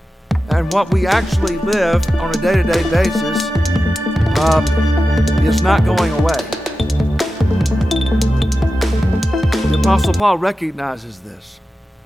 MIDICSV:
0, 0, Header, 1, 5, 480
1, 0, Start_track
1, 0, Tempo, 405405
1, 368, Time_signature, 4, 2, 24, 8
1, 12076, End_track
2, 0, Start_track
2, 0, Title_t, "Synth texture"
2, 0, Program_c, 0, 99
2, 367, Note_on_c, 0, 62, 83
2, 368, Note_on_c, 0, 74, 83
2, 7567, Note_off_c, 0, 62, 0
2, 7568, Note_off_c, 0, 74, 0
2, 8051, Note_on_c, 0, 60, 82
2, 8053, Note_on_c, 0, 72, 84
2, 12076, Note_off_c, 0, 60, 0
2, 12076, Note_off_c, 0, 72, 0
2, 12076, End_track
3, 0, Start_track
3, 0, Title_t, "Synth arpeggio sound"
3, 0, Program_c, 1, 84
3, 366, Note_on_c, 1, 57, 80
3, 433, Note_off_c, 1, 57, 0
3, 606, Note_on_c, 1, 57, 75
3, 706, Note_off_c, 1, 57, 0
3, 848, Note_on_c, 1, 64, 79
3, 914, Note_off_c, 1, 64, 0
3, 1087, Note_on_c, 1, 57, 74
3, 1186, Note_off_c, 1, 57, 0
3, 1207, Note_on_c, 1, 57, 74
3, 1273, Note_off_c, 1, 57, 0
3, 1447, Note_on_c, 1, 57, 74
3, 1546, Note_off_c, 1, 57, 0
3, 1687, Note_on_c, 1, 64, 74
3, 1753, Note_off_c, 1, 64, 0
3, 1927, Note_on_c, 1, 57, 75
3, 2026, Note_off_c, 1, 57, 0
3, 2048, Note_on_c, 1, 57, 75
3, 2114, Note_off_c, 1, 57, 0
3, 2288, Note_on_c, 1, 57, 80
3, 2387, Note_off_c, 1, 57, 0
3, 2529, Note_on_c, 1, 64, 74
3, 2595, Note_off_c, 1, 64, 0
3, 2770, Note_on_c, 1, 57, 84
3, 2868, Note_off_c, 1, 57, 0
3, 2890, Note_on_c, 1, 57, 75
3, 2955, Note_off_c, 1, 57, 0
3, 3129, Note_on_c, 1, 57, 73
3, 3228, Note_off_c, 1, 57, 0
3, 3370, Note_on_c, 1, 64, 76
3, 3435, Note_off_c, 1, 64, 0
3, 3610, Note_on_c, 1, 57, 76
3, 3708, Note_off_c, 1, 57, 0
3, 3728, Note_on_c, 1, 57, 83
3, 3794, Note_off_c, 1, 57, 0
3, 3969, Note_on_c, 1, 57, 72
3, 4067, Note_off_c, 1, 57, 0
3, 4208, Note_on_c, 1, 64, 81
3, 4274, Note_off_c, 1, 64, 0
3, 4449, Note_on_c, 1, 57, 75
3, 4547, Note_off_c, 1, 57, 0
3, 4568, Note_on_c, 1, 57, 77
3, 4634, Note_off_c, 1, 57, 0
3, 4808, Note_on_c, 1, 57, 74
3, 4907, Note_off_c, 1, 57, 0
3, 5048, Note_on_c, 1, 64, 73
3, 5114, Note_off_c, 1, 64, 0
3, 5288, Note_on_c, 1, 57, 74
3, 5387, Note_off_c, 1, 57, 0
3, 5409, Note_on_c, 1, 57, 78
3, 5475, Note_off_c, 1, 57, 0
3, 5650, Note_on_c, 1, 57, 80
3, 5748, Note_off_c, 1, 57, 0
3, 5889, Note_on_c, 1, 64, 73
3, 5954, Note_off_c, 1, 64, 0
3, 6128, Note_on_c, 1, 57, 80
3, 6227, Note_off_c, 1, 57, 0
3, 6249, Note_on_c, 1, 57, 73
3, 6314, Note_off_c, 1, 57, 0
3, 6489, Note_on_c, 1, 57, 77
3, 6588, Note_off_c, 1, 57, 0
3, 6728, Note_on_c, 1, 64, 74
3, 6794, Note_off_c, 1, 64, 0
3, 6968, Note_on_c, 1, 57, 75
3, 7067, Note_off_c, 1, 57, 0
3, 7086, Note_on_c, 1, 57, 84
3, 7153, Note_off_c, 1, 57, 0
3, 7326, Note_on_c, 1, 62, 76
3, 7367, Note_off_c, 1, 62, 0
3, 8046, Note_on_c, 1, 57, 83
3, 8113, Note_off_c, 1, 57, 0
3, 8288, Note_on_c, 1, 57, 76
3, 8387, Note_off_c, 1, 57, 0
3, 8528, Note_on_c, 1, 64, 84
3, 8594, Note_off_c, 1, 64, 0
3, 8769, Note_on_c, 1, 57, 76
3, 8867, Note_off_c, 1, 57, 0
3, 8888, Note_on_c, 1, 57, 76
3, 8954, Note_off_c, 1, 57, 0
3, 9128, Note_on_c, 1, 57, 74
3, 9227, Note_off_c, 1, 57, 0
3, 9369, Note_on_c, 1, 64, 76
3, 9434, Note_off_c, 1, 64, 0
3, 9608, Note_on_c, 1, 57, 76
3, 9707, Note_off_c, 1, 57, 0
3, 9729, Note_on_c, 1, 57, 74
3, 9795, Note_off_c, 1, 57, 0
3, 9969, Note_on_c, 1, 57, 83
3, 10068, Note_off_c, 1, 57, 0
3, 10208, Note_on_c, 1, 64, 73
3, 10274, Note_off_c, 1, 64, 0
3, 10449, Note_on_c, 1, 57, 83
3, 10547, Note_off_c, 1, 57, 0
3, 10570, Note_on_c, 1, 57, 76
3, 10635, Note_off_c, 1, 57, 0
3, 10810, Note_on_c, 1, 57, 74
3, 10908, Note_off_c, 1, 57, 0
3, 11050, Note_on_c, 1, 64, 78
3, 11115, Note_off_c, 1, 64, 0
3, 11288, Note_on_c, 1, 57, 79
3, 11387, Note_off_c, 1, 57, 0
3, 11409, Note_on_c, 1, 57, 82
3, 11474, Note_off_c, 1, 57, 0
3, 11649, Note_on_c, 1, 57, 74
3, 11747, Note_off_c, 1, 57, 0
3, 11889, Note_on_c, 1, 64, 80
3, 11954, Note_off_c, 1, 64, 0
3, 12076, End_track
4, 0, Start_track
4, 0, Title_t, "Detuned saw bass"
4, 0, Program_c, 2, 39
4, 4207, Note_on_c, 2, 41, 95
4, 4650, Note_off_c, 2, 41, 0
4, 4927, Note_on_c, 2, 45, 90
4, 5167, Note_on_c, 2, 38, 99
4, 5185, Note_off_c, 2, 45, 0
4, 6810, Note_off_c, 2, 38, 0
4, 6847, Note_on_c, 2, 45, 90
4, 7041, Note_off_c, 2, 45, 0
4, 8047, Note_on_c, 2, 38, 98
4, 8490, Note_off_c, 2, 38, 0
4, 8768, Note_on_c, 2, 42, 89
4, 9008, Note_on_c, 2, 36, 100
4, 9025, Note_off_c, 2, 42, 0
4, 10651, Note_off_c, 2, 36, 0
4, 10688, Note_on_c, 2, 42, 92
4, 10881, Note_off_c, 2, 42, 0
4, 11407, Note_on_c, 2, 38, 88
4, 11850, Note_off_c, 2, 38, 0
4, 11889, Note_on_c, 2, 41, 97
4, 12076, Note_off_c, 2, 41, 0
4, 12076, End_track
5, 0, Start_track
5, 0, Title_t, "Drums"
5, 367, Note_on_c, 9, 36, 100
5, 485, Note_off_c, 9, 36, 0
5, 607, Note_on_c, 9, 36, 101
5, 725, Note_off_c, 9, 36, 0
5, 846, Note_on_c, 9, 42, 80
5, 964, Note_off_c, 9, 42, 0
5, 1087, Note_on_c, 9, 36, 119
5, 1205, Note_off_c, 9, 36, 0
5, 1326, Note_on_c, 9, 40, 116
5, 1326, Note_on_c, 9, 42, 93
5, 1327, Note_on_c, 9, 36, 101
5, 1444, Note_off_c, 9, 40, 0
5, 1444, Note_off_c, 9, 42, 0
5, 1445, Note_off_c, 9, 36, 0
5, 1567, Note_on_c, 9, 36, 116
5, 1685, Note_off_c, 9, 36, 0
5, 1746, Note_on_c, 9, 42, 51
5, 1864, Note_off_c, 9, 42, 0
5, 2046, Note_on_c, 9, 42, 79
5, 2164, Note_off_c, 9, 42, 0
5, 2287, Note_on_c, 9, 36, 107
5, 2405, Note_off_c, 9, 36, 0
5, 2406, Note_on_c, 9, 42, 53
5, 2467, Note_on_c, 9, 36, 101
5, 2525, Note_off_c, 9, 42, 0
5, 2585, Note_off_c, 9, 36, 0
5, 2767, Note_on_c, 9, 42, 83
5, 2885, Note_off_c, 9, 42, 0
5, 3007, Note_on_c, 9, 36, 117
5, 3126, Note_off_c, 9, 36, 0
5, 3246, Note_on_c, 9, 40, 120
5, 3246, Note_on_c, 9, 42, 97
5, 3247, Note_on_c, 9, 36, 108
5, 3365, Note_off_c, 9, 36, 0
5, 3365, Note_off_c, 9, 40, 0
5, 3365, Note_off_c, 9, 42, 0
5, 3487, Note_on_c, 9, 36, 119
5, 3605, Note_off_c, 9, 36, 0
5, 3606, Note_on_c, 9, 42, 52
5, 3725, Note_off_c, 9, 42, 0
5, 4026, Note_on_c, 9, 42, 81
5, 4145, Note_off_c, 9, 42, 0
5, 4207, Note_on_c, 9, 36, 110
5, 4326, Note_off_c, 9, 36, 0
5, 4327, Note_on_c, 9, 42, 54
5, 4446, Note_off_c, 9, 42, 0
5, 4448, Note_on_c, 9, 36, 110
5, 4566, Note_off_c, 9, 36, 0
5, 4687, Note_on_c, 9, 42, 77
5, 4805, Note_off_c, 9, 42, 0
5, 4927, Note_on_c, 9, 36, 113
5, 4987, Note_off_c, 9, 36, 0
5, 4987, Note_on_c, 9, 36, 94
5, 5048, Note_off_c, 9, 36, 0
5, 5048, Note_on_c, 9, 36, 77
5, 5108, Note_off_c, 9, 36, 0
5, 5108, Note_on_c, 9, 36, 62
5, 5167, Note_off_c, 9, 36, 0
5, 5167, Note_on_c, 9, 36, 107
5, 5168, Note_on_c, 9, 40, 122
5, 5168, Note_on_c, 9, 42, 42
5, 5228, Note_off_c, 9, 42, 0
5, 5228, Note_on_c, 9, 42, 55
5, 5286, Note_off_c, 9, 36, 0
5, 5286, Note_off_c, 9, 40, 0
5, 5288, Note_off_c, 9, 42, 0
5, 5288, Note_on_c, 9, 42, 66
5, 5347, Note_off_c, 9, 42, 0
5, 5347, Note_on_c, 9, 42, 77
5, 5407, Note_on_c, 9, 36, 122
5, 5466, Note_off_c, 9, 42, 0
5, 5526, Note_off_c, 9, 36, 0
5, 5527, Note_on_c, 9, 42, 53
5, 5645, Note_off_c, 9, 42, 0
5, 6128, Note_on_c, 9, 36, 111
5, 6246, Note_off_c, 9, 36, 0
5, 6246, Note_on_c, 9, 42, 51
5, 6365, Note_off_c, 9, 42, 0
5, 6368, Note_on_c, 9, 36, 106
5, 6486, Note_off_c, 9, 36, 0
5, 6607, Note_on_c, 9, 42, 78
5, 6725, Note_off_c, 9, 42, 0
5, 6847, Note_on_c, 9, 36, 123
5, 6966, Note_off_c, 9, 36, 0
5, 7087, Note_on_c, 9, 36, 109
5, 7087, Note_on_c, 9, 40, 124
5, 7087, Note_on_c, 9, 42, 91
5, 7205, Note_off_c, 9, 40, 0
5, 7205, Note_off_c, 9, 42, 0
5, 7206, Note_off_c, 9, 36, 0
5, 7327, Note_on_c, 9, 36, 120
5, 7445, Note_off_c, 9, 36, 0
5, 7447, Note_on_c, 9, 42, 48
5, 7507, Note_off_c, 9, 42, 0
5, 7507, Note_on_c, 9, 42, 38
5, 7566, Note_on_c, 9, 38, 70
5, 7625, Note_off_c, 9, 42, 0
5, 7684, Note_off_c, 9, 38, 0
5, 7726, Note_on_c, 9, 38, 80
5, 7845, Note_off_c, 9, 38, 0
5, 7887, Note_on_c, 9, 38, 92
5, 8005, Note_off_c, 9, 38, 0
5, 8047, Note_on_c, 9, 36, 106
5, 8047, Note_on_c, 9, 75, 81
5, 8166, Note_off_c, 9, 36, 0
5, 8166, Note_off_c, 9, 75, 0
5, 8167, Note_on_c, 9, 42, 54
5, 8286, Note_off_c, 9, 42, 0
5, 8287, Note_on_c, 9, 36, 101
5, 8406, Note_off_c, 9, 36, 0
5, 8528, Note_on_c, 9, 40, 115
5, 8528, Note_on_c, 9, 42, 82
5, 8646, Note_off_c, 9, 40, 0
5, 8646, Note_off_c, 9, 42, 0
5, 8767, Note_on_c, 9, 36, 118
5, 8886, Note_off_c, 9, 36, 0
5, 9008, Note_on_c, 9, 36, 104
5, 9067, Note_on_c, 9, 42, 97
5, 9126, Note_off_c, 9, 36, 0
5, 9186, Note_off_c, 9, 42, 0
5, 9247, Note_on_c, 9, 36, 119
5, 9366, Note_off_c, 9, 36, 0
5, 9368, Note_on_c, 9, 42, 55
5, 9368, Note_on_c, 9, 75, 77
5, 9427, Note_off_c, 9, 75, 0
5, 9427, Note_on_c, 9, 75, 61
5, 9486, Note_off_c, 9, 42, 0
5, 9488, Note_off_c, 9, 75, 0
5, 9488, Note_on_c, 9, 75, 54
5, 9548, Note_off_c, 9, 75, 0
5, 9548, Note_on_c, 9, 75, 42
5, 9666, Note_off_c, 9, 75, 0
5, 9727, Note_on_c, 9, 42, 82
5, 9845, Note_off_c, 9, 42, 0
5, 9967, Note_on_c, 9, 75, 79
5, 9968, Note_on_c, 9, 36, 108
5, 10085, Note_off_c, 9, 75, 0
5, 10086, Note_off_c, 9, 36, 0
5, 10087, Note_on_c, 9, 42, 55
5, 10205, Note_off_c, 9, 42, 0
5, 10208, Note_on_c, 9, 36, 105
5, 10326, Note_off_c, 9, 36, 0
5, 10446, Note_on_c, 9, 40, 123
5, 10446, Note_on_c, 9, 42, 82
5, 10565, Note_off_c, 9, 40, 0
5, 10565, Note_off_c, 9, 42, 0
5, 10688, Note_on_c, 9, 36, 127
5, 10806, Note_off_c, 9, 36, 0
5, 10927, Note_on_c, 9, 42, 99
5, 10928, Note_on_c, 9, 36, 112
5, 11045, Note_off_c, 9, 42, 0
5, 11046, Note_off_c, 9, 36, 0
5, 11168, Note_on_c, 9, 36, 121
5, 11286, Note_off_c, 9, 36, 0
5, 11288, Note_on_c, 9, 40, 121
5, 11288, Note_on_c, 9, 42, 55
5, 11406, Note_off_c, 9, 40, 0
5, 11406, Note_off_c, 9, 42, 0
5, 11528, Note_on_c, 9, 75, 52
5, 11646, Note_off_c, 9, 75, 0
5, 11646, Note_on_c, 9, 42, 82
5, 11765, Note_off_c, 9, 42, 0
5, 11886, Note_on_c, 9, 75, 79
5, 11888, Note_on_c, 9, 36, 111
5, 12005, Note_off_c, 9, 75, 0
5, 12006, Note_off_c, 9, 36, 0
5, 12006, Note_on_c, 9, 42, 55
5, 12076, Note_off_c, 9, 42, 0
5, 12076, End_track
0, 0, End_of_file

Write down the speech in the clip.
and what we actually live on a day to day basis um, is not going away. The Apostle Paul recognizes this.